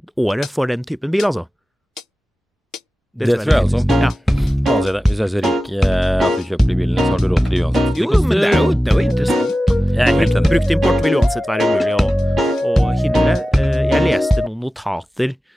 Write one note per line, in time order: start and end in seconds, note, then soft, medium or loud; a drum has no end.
0.43 closed hi-hat medium
1.20 closed hi-hat medium
1.97 closed hi-hat soft
2.74 closed hi-hat medium
3.51 3.87 F#1 loud
3.51 kick loud
3.51 closed hi-hat medium
3.89 4.08 A#1 medium
3.89 4.01 C#4 medium
3.89 4.03 C#4 medium
3.89 4.03 F4 medium
3.89 4.02 F4 medium
3.89 4.03 G#4 medium
3.89 4.03 A#4 medium
3.89 4.02 A#4 medium
3.89 closed hi-hat medium
4.10 closed hi-hat medium
4.28 4.64 C#2 medium
4.28 kick loud
4.28 cross-stick loud
4.28 closed hi-hat medium
4.47 closed hi-hat medium
4.66 4.78 C#4 medium
4.66 4.80 C#4 medium
4.66 4.78 F4 medium
4.66 4.80 F4 medium
4.66 4.80 G#4 medium
4.66 4.80 A#4 medium
4.66 4.79 A#4 medium
4.66 closed hi-hat medium
4.86 closed hi-hat medium
5.05 kick loud
5.05 closed hi-hat medium
5.43 5.55 C#4 medium
5.43 5.57 C#4 medium
5.43 5.57 F4 medium
5.43 5.56 F4 medium
5.43 5.57 G#4 medium
5.43 5.57 A#4 medium
5.43 5.56 A#4 medium
5.43 cross-stick medium
5.43 closed hi-hat medium
5.82 6.19 F#1 medium
5.82 kick medium
5.82 cross-stick medium
5.82 closed hi-hat medium
6.02 closed hi-hat soft
6.20 6.32 C#4 medium
6.20 6.34 C#4 medium
6.20 6.33 F4 medium
6.20 6.34 F4 medium
6.20 6.34 G#4 medium
6.20 6.35 A#4 loud
6.20 6.33 A#4 medium
6.20 open hi-hat medium
6.41 closed hi-hat soft
6.59 7.14 B1 loud
6.59 kick loud
6.59 closed hi-hat medium
6.97 7.09 B3 medium
6.97 7.11 C#4 medium
6.97 7.10 D#4 medium
6.97 7.11 D#4 medium
6.97 7.12 F#4 medium
6.97 7.12 A#4 medium
6.97 7.10 A#4 medium
6.97 closed hi-hat medium
7.18 7.36 A#1 medium
7.18 closed hi-hat medium
7.37 7.91 B1 medium
7.37 kick loud
7.37 cross-stick loud
7.37 closed hi-hat medium
7.56 closed hi-hat soft
7.74 7.87 B3 medium
7.74 7.88 C#4 medium
7.74 7.89 D#4 medium
7.74 7.87 D#4 medium
7.74 7.89 F#4 medium
7.74 7.89 A#4 medium
7.74 7.88 A#4 medium
7.74 closed hi-hat medium
7.95 closed hi-hat soft
8.14 8.32 D#2 medium
8.14 kick loud
8.14 closed hi-hat medium
8.52 8.71 D#2 medium
8.52 8.64 B3 medium
8.52 8.66 C#4 medium
8.52 8.64 D#4 medium
8.52 8.66 D#4 medium
8.52 8.66 F#4 medium
8.52 8.66 A#4 medium
8.52 8.65 A#4 medium
8.52 cross-stick medium
8.52 closed hi-hat medium
8.72 8.90 B1 medium
8.91 9.27 B1 medium
8.91 9.10 C#5 medium
8.91 kick medium
8.91 cross-stick medium
8.91 closed hi-hat medium
9.10 9.65 B4 loud
9.10 closed hi-hat soft
9.28 9.41 B3 medium
9.28 9.43 C#4 medium
9.28 9.41 D#4 medium
9.28 9.43 D#4 medium
9.28 9.43 F#4 medium
9.28 9.42 A#4 medium
9.28 9.43 A#4 loud
9.28 open hi-hat medium
9.49 closed hi-hat soft
9.68 10.23 F#1 loud
9.68 9.78 A#4 loud
9.68 kick loud
9.68 closed hi-hat medium
9.89 10.42 B4 medium
10.06 10.18 C#4 medium
10.06 10.20 C#4 medium
10.06 10.18 F4 medium
10.06 10.20 F4 medium
10.06 10.20 G#4 medium
10.06 10.20 A#4 medium
10.06 10.19 A#4 medium
10.06 closed hi-hat medium
10.26 10.44 A#1 medium
10.26 closed hi-hat medium
10.45 11.00 F#1 medium
10.45 10.58 C#5 medium
10.45 kick loud
10.45 cross-stick loud
10.45 closed hi-hat medium
10.59 10.68 D#5 medium
10.64 11.26 C#5 loud
10.64 closed hi-hat soft
10.83 10.95 C#4 medium
10.83 10.97 C#4 medium
10.83 10.95 F4 medium
10.83 10.97 F4 medium
10.83 10.97 G#4 medium
10.83 10.97 A#4 medium
10.83 10.96 A#4 medium
10.83 closed hi-hat medium
11.03 11.16 C#4 medium
11.03 11.16 F4 medium
11.03 11.16 G#4 medium
11.03 11.16 A#4 medium
11.03 closed hi-hat medium
11.22 11.35 F5 loud
11.22 kick loud
11.22 closed hi-hat medium
11.35 11.45 F5 medium
11.44 12.03 D#5 loud
11.60 11.72 C#4 medium
11.60 11.74 C#4 medium
11.60 11.74 F4 medium
11.60 11.73 F4 medium
11.60 11.74 G#4 medium
11.60 11.74 A#4 medium
11.60 11.73 A#4 medium
11.60 cross-stick medium
11.60 closed hi-hat medium
11.80 cross-stick medium
11.99 12.36 F#1 medium
11.99 12.80 C#5 loud
11.99 kick medium
11.99 cross-stick loud
11.99 closed hi-hat medium
12.19 closed hi-hat soft
12.37 12.49 C#4 medium
12.37 12.51 C#4 medium
12.37 12.51 F4 medium
12.37 12.50 F4 medium
12.37 12.51 G#4 medium
12.37 12.52 A#4 loud
12.37 12.50 A#4 medium
12.37 open hi-hat medium
12.58 closed hi-hat soft
12.76 13.13 B1 loud
12.76 12.97 F#5 loud
12.76 kick loud
12.76 closed hi-hat medium
12.98 13.51 D#5 loud
13.14 13.34 A#1 loud
13.14 13.27 B3 medium
13.14 13.28 C#4 medium
13.14 13.28 D#4 medium
13.14 13.27 D#4 medium
13.14 13.28 F#4 medium
13.14 13.29 A#4 medium
13.14 13.28 A#4 medium
13.14 closed hi-hat medium
13.35 closed hi-hat medium
13.53 14.08 C#2 medium
13.53 14.46 D#5 loud
13.53 kick loud
13.53 cross-stick loud
13.53 closed hi-hat medium
13.73 closed hi-hat soft
13.91 14.04 B3 medium
13.91 14.05 C#4 medium
13.91 14.05 D#4 medium
13.91 14.04 D#4 medium
13.91 14.05 F#4 medium
13.91 14.06 A#4 loud
13.91 14.05 A#4 medium
13.91 closed hi-hat medium
14.11 14.24 C#4 medium
14.11 14.24 D#4 medium
14.11 14.25 F#4 medium
14.11 14.25 A#4 medium
14.11 closed hi-hat soft
14.31 kick loud
14.31 closed hi-hat medium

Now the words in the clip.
året for den typen bil, altså. Det tror jeg også. Ja. På annen side, hvis du er så rik eh, at du kjøper de bilene, så har du råd til det uansett. For Jo, det men det er jo, det er jo interessant, da. Jeg er helt enig. Brukt, import vil uansett være umulig å, å hindre. Eh, Jeg leste noen notater